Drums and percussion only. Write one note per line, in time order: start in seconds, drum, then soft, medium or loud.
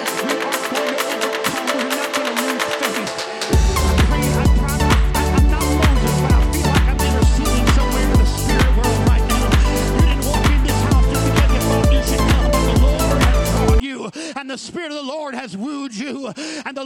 0.07 clap medium
0.07 open hi-hat loud
0.07 shaker medium
0.18 clap medium
0.18 closed hi-hat medium
0.18 shaker soft
0.30 clap medium
0.30 closed hi-hat medium
0.30 shaker soft
0.41 clap medium
0.53 clap medium
0.53 open hi-hat loud
0.53 shaker medium
0.64 clap medium
0.64 closed hi-hat medium
0.64 shaker soft
0.76 clap loud
0.76 closed hi-hat medium
0.76 shaker soft
0.88 clap medium
0.99 clap loud
0.99 open hi-hat medium
0.99 shaker medium
1.11 clap medium
1.11 closed hi-hat soft
1.11 shaker soft
1.22 clap loud
1.22 closed hi-hat medium
1.22 shaker soft
1.34 clap medium
1.45 clap loud
1.45 open hi-hat loud
1.45 shaker medium
1.57 clap medium
1.57 closed hi-hat medium
1.57 shaker soft
1.68 clap loud
1.68 closed hi-hat medium
1.68 shaker soft
1.80 clap medium
1.80 closed hi-hat soft
1.91 clap loud
1.91 open hi-hat loud
1.91 shaker medium
2.03 clap medium
2.03 closed hi-hat medium
2.03 shaker soft
2.15 clap loud
2.15 closed hi-hat medium
2.15 shaker soft
2.26 clap loud
2.38 clap loud
2.38 open hi-hat loud
2.38 shaker medium
2.49 clap medium
2.49 closed hi-hat medium
2.49 shaker soft
2.61 clap loud
2.61 closed hi-hat medium
2.61 shaker soft
2.72 clap loud
2.72 closed hi-hat soft
2.84 clap loud
2.84 open hi-hat loud
2.84 shaker medium
2.95 clap medium
2.95 closed hi-hat medium
2.95 shaker soft
3.07 snare medium
3.18 snare medium
3.41 snare medium
3.53 kick loud
3.53 closed hi-hat medium
3.53 crash loud
3.53 shaker soft
3.65 closed hi-hat soft
3.65 shaker soft
3.76 open hi-hat loud
3.76 shaker medium
3.88 closed hi-hat medium
3.88 shaker soft
3.99 kick loud
3.99 clap loud
3.99 closed hi-hat medium
3.99 shaker soft
4.11 shaker soft
4.22 open hi-hat loud
4.22 shaker medium
4.34 closed hi-hat medium
4.34 shaker soft
4.45 kick loud
4.45 closed hi-hat medium
4.45 shaker soft
4.58 shaker soft
4.68 open hi-hat loud
4.68 shaker medium
4.80 closed hi-hat medium
4.80 shaker soft
4.91 kick loud
4.91 clap loud
4.91 closed hi-hat medium
4.91 shaker soft
5.04 shaker soft
5.15 open hi-hat loud
5.15 shaker medium
5.26 closed hi-hat medium
5.26 shaker soft
5.38 kick loud
5.38 closed hi-hat medium
5.38 shaker soft
5.49 closed hi-hat soft
5.49 shaker soft
5.61 open hi-hat loud
5.61 shaker medium
5.72 closed hi-hat medium
5.72 shaker soft
5.84 kick loud
5.84 clap loud
5.84 closed hi-hat medium
5.84 shaker soft
5.96 shaker soft
6.07 open hi-hat loud
6.07 shaker medium
6.18 closed hi-hat medium
6.18 shaker soft
6.30 kick loud
6.30 closed hi-hat medium
6.30 shaker soft
6.41 clap soft
6.41 shaker soft
6.53 open hi-hat loud
6.53 shaker medium
6.65 closed hi-hat medium
6.65 shaker soft
6.76 kick loud
6.76 clap loud
6.76 closed hi-hat medium
6.76 shaker soft
6.88 shaker soft
6.99 open hi-hat loud
6.99 shaker medium
7.11 closed hi-hat medium
7.11 shaker soft
7.22 kick loud
7.22 closed hi-hat medium
7.22 shaker soft
7.34 closed hi-hat soft
7.34 shaker soft
7.45 open hi-hat loud
7.45 shaker medium
7.57 closed hi-hat medium
7.57 shaker soft
7.68 kick loud
7.68 clap loud
7.68 closed hi-hat medium
7.68 shaker soft
7.81 shaker soft
7.91 open hi-hat loud
7.91 shaker medium
8.03 closed hi-hat medium
8.03 shaker soft
8.15 kick loud
8.15 closed hi-hat medium
8.15 shaker soft
8.27 shaker soft
8.38 open hi-hat loud
8.38 shaker medium
8.49 closed hi-hat soft
8.49 shaker soft
8.60 kick loud
8.60 clap loud
8.60 closed hi-hat medium
8.60 shaker soft
8.73 shaker soft
8.84 open hi-hat loud
8.84 shaker medium
8.95 closed hi-hat soft
8.95 shaker soft
9.07 kick loud
9.07 closed hi-hat medium
9.07 shaker soft
9.18 closed hi-hat soft
9.18 shaker soft
9.30 open hi-hat loud
9.30 shaker medium
9.41 closed hi-hat soft
9.41 shaker soft
9.53 kick loud
9.53 clap loud
9.53 closed hi-hat medium
9.53 shaker soft
9.65 shaker soft
9.76 open hi-hat loud
9.76 shaker medium
9.88 closed hi-hat soft
9.88 shaker soft
9.99 kick loud
9.99 closed hi-hat medium
9.99 shaker soft
10.10 clap soft
10.10 shaker soft
10.22 open hi-hat loud
10.22 shaker medium
10.34 closed hi-hat soft
10.34 shaker soft
10.45 kick loud
10.45 clap loud
10.45 closed hi-hat medium
10.45 shaker soft
10.58 shaker soft
10.68 open hi-hat loud
10.68 shaker medium
10.80 closed hi-hat medium
10.80 shaker soft
10.91 kick loud
10.91 closed hi-hat medium
10.91 ride medium
10.91 shaker soft
11.03 closed hi-hat soft
11.03 shaker soft
11.15 open hi-hat loud
11.15 shaker medium
11.26 closed hi-hat medium
11.26 shaker soft
11.37 kick loud
11.37 clap loud
11.37 closed hi-hat medium
11.37 ride medium
11.37 shaker soft
11.50 shaker soft
11.61 open hi-hat loud
11.61 shaker medium
11.72 closed hi-hat soft
11.72 shaker soft
11.84 kick loud
11.84 closed hi-hat medium
11.84 ride medium
11.84 shaker medium
11.96 shaker soft
12.07 open hi-hat loud
12.07 shaker medium
12.18 closed hi-hat soft
12.18 shaker soft
12.30 kick loud
12.30 clap loud
12.30 closed hi-hat medium
12.30 ride medium
12.30 shaker soft
12.42 shaker soft
12.53 open hi-hat loud
12.53 shaker medium
12.65 closed hi-hat soft
12.65 shaker soft
12.76 kick loud
12.76 closed hi-hat medium
12.76 ride medium
12.76 shaker soft
12.88 closed hi-hat soft
12.88 shaker soft
12.99 open hi-hat loud
12.99 shaker medium
13.11 closed hi-hat medium
13.11 shaker soft
13.22 kick loud
13.22 clap loud
13.22 closed hi-hat medium
13.22 ride medium
13.22 shaker soft
13.35 shaker soft
13.45 open hi-hat loud
13.45 shaker medium
13.57 closed hi-hat medium
13.57 shaker soft
13.68 kick loud
13.68 closed hi-hat medium
13.68 ride medium
13.68 shaker medium